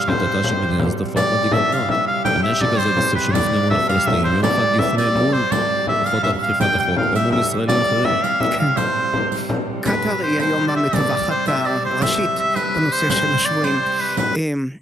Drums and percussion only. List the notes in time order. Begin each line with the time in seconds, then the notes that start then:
0.08 frame drum
0.44 frame drum
0.79 frame drum
0.98 frame drum
1.16 riq, frame drum
1.51 frame drum
1.72 riq
1.88 frame drum
2.25 riq, frame drum
2.61 frame drum
2.80 riq
2.97 frame drum
3.34 riq, frame drum
3.71 frame drum
3.89 riq
4.07 frame drum
4.43 riq, frame drum
4.61 frame drum
4.79 frame drum
4.97 riq, frame drum
5.15 riq, frame drum
5.34 riq
5.52 riq, frame drum
5.87 frame drum
6.06 riq
6.23 frame drum
6.60 riq, frame drum
6.96 frame drum
7.15 riq
7.32 frame drum
7.68 riq, frame drum
8.05 frame drum
8.24 riq
8.40 frame drum
8.77 riq, frame drum
8.96 frame drum
9.13 frame drum
9.32 riq
9.49 frame drum
9.85 riq, frame drum
10.21 riq, frame drum
10.39 riq, frame drum
10.58 riq
10.76 frame drum
10.93 riq, frame drum
11.30 riq, frame drum
11.47 riq, frame drum
11.65 riq
11.84 frame drum
12.02 riq, frame drum
12.38 riq, frame drum
12.56 riq, frame drum
12.74 riq
12.92 frame drum
13.10 riq, frame drum
13.27 frame drum
13.45 riq, frame drum
13.63 riq, frame drum
13.81 frame drum
13.99 riq, frame drum
14.17 riq, frame drum